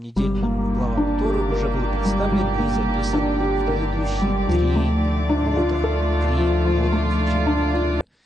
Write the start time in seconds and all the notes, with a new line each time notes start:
0.16 G1 D3 G3
0.24 A#3
0.43 A#3
0.58 G4
0.97 D4
1.03 D5
1.24 G4
1.52 A#4
2.05 G3
2.32 G3
2.59 A#3
3.13 D4
3.40 G4
3.67 A#4
4.22 G3
4.49 D2 F3
4.75 A3
4.89 A3
5.29 D4 F4
5.57 F4
5.84 A4
6.38 F3
6.65 F3
6.92 A3
7.46 D4
7.74 F4